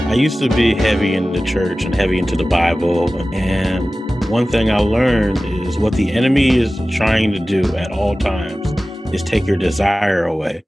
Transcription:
Already playing: D2 D3 A3 C#4 D4 F#4 C#5 F#5
0.02 F#4
0.50 D2 A3 C#4 D4 F#4 A4 C#5 D5 F#5, kick, snare
0.78 D2 A3 C#4 D4 F#4 A4 C#5 F#5, kick, snare, crash
1.34 B1 A3 C#4 D4 F#4 A4 B4 B5, kick, closed hi-hat, muted conga
1.65 closed hi-hat, muted conga
1.81 B1, kick, closed hi-hat, high conga
1.93 A1, kick, closed hi-hat
2.22 B1, closed hi-hat, muted conga, high conga, low conga
2.38 closed hi-hat
2.51 D2, kick, closed hi-hat, low conga
2.80 closed hi-hat, muted conga, high conga
2.94 closed hi-hat
3.07 B1, kick, closed hi-hat, high conga
3.23 closed hi-hat, high conga
3.36 A#1, closed hi-hat
3.52 closed hi-hat, low conga
3.63 B1 A3 C#4 D4 F#4, kick, closed hi-hat, muted conga
3.80 closed hi-hat
3.93 closed hi-hat
4.08 B2, kick, closed hi-hat, high conga
4.21 kick, snare, clap
4.38 closed hi-hat
4.50 B1, closed hi-hat, high conga, low conga
4.66 closed hi-hat
4.78 D2, kick, closed hi-hat, low conga
4.95 closed hi-hat
5.08 A1, closed hi-hat, high conga
5.23 closed hi-hat
5.36 B1, kick, snare, clap, high conga
5.51 high conga
5.64 D#2, snare, open hi-hat
5.80 closed hi-hat, low conga
5.90 E2 G3 B3 D4 F#4 E5, kick, closed hi-hat, muted conga
6.08 closed hi-hat
6.21 closed hi-hat, muted conga
6.36 E2, kick, closed hi-hat, high conga
6.50 D2, kick, snare, clap
6.77 E2, closed hi-hat, muted conga, high conga, low conga
6.94 closed hi-hat
7.06 F#2, kick, closed hi-hat, muted conga, low conga
7.35 closed hi-hat, muted conga, high conga
7.51 closed hi-hat
7.63 E2, kick, snare, clap, high conga
7.79 high conga
7.92 C#2, open hi-hat, muted conga
8.08 closed hi-hat, low conga
8.19 D2 A3 C#4 E4 F#4 C#5 F#5, kick, closed hi-hat
8.49 closed hi-hat
8.64 D3, kick, closed hi-hat, high conga
8.77 kick, snare, clap, muted conga
8.94 closed hi-hat
9.05 E2, closed hi-hat, high conga, low conga
9.22 closed hi-hat
9.34 F#2, kick, closed hi-hat, muted conga, low conga
9.63 D2, closed hi-hat, muted conga, high conga
9.79 closed hi-hat

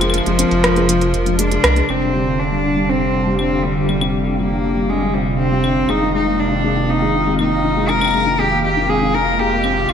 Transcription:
Already playing: F1 C3 F3 G#3 F4 A#4
0.01 G#3, closed hi-hat, claves
0.10 claves
0.14 F3, closed hi-hat
0.18 claves
0.26 F1 G#3, closed hi-hat
0.39 C4, closed hi-hat
0.51 F1, closed hi-hat
0.64 F3, cross-stick, closed hi-hat
0.76 G#3, closed hi-hat
0.89 F3, closed hi-hat
1.01 F4, closed hi-hat
1.14 F1, closed hi-hat
1.26 F3, closed hi-hat
1.39 G#3 D4, closed hi-hat
1.51 G#3, closed hi-hat
1.64 C2, cross-stick, closed hi-hat, claves
1.76 G#3, closed hi-hat
1.89 F1 C3 D3 G3 C4 D4 F4 G4 F5, claves
2.01 D3
2.14 G3
2.26 D3
2.39 D4
2.51 G3
2.64 D3
2.76 G3
2.89 C4
3.14 D3
3.26 G3
3.39 D3 C4, claves
3.51 D4
3.64 G3
3.76 D3
3.89 G3 C4, claves
4.01 C4, claves
4.26 D3
4.39 G3 A#3
4.52 D3
4.64 D4
4.77 G3
4.89 D3 G#3
5.02 G3
5.14 G3 C4
5.39 D3 C4
5.51 G3
5.64 D3, claves
5.77 D4
5.89 F1 D#3 G#3 A#3 C4 D#4, claves
6.02 D#3
6.14 G#3 D#4
6.26 A#3
6.39 D4
6.51 D#3
6.64 G#3
6.76 D#3
6.89 C4 D#4
7.01 G#3
7.14 D#3
7.26 G#3
7.39 A#3 D#4, claves
7.64 D#3
7.76 G#3
7.89 D#3 A#4, claves
8.01 C4, claves
8.05 claves
8.11 G#3, claves
8.14 claves
8.20 claves
8.23 D#3, claves
8.39 G#3 G4
8.51 A#3
8.64 G4
8.76 D#3
8.89 G#3 G#4
9.01 D#3
9.14 D#3 A#4
9.39 G#3 G4
9.51 A#3
9.64 C4, claves
9.89 F1 D3 F3 F4, claves

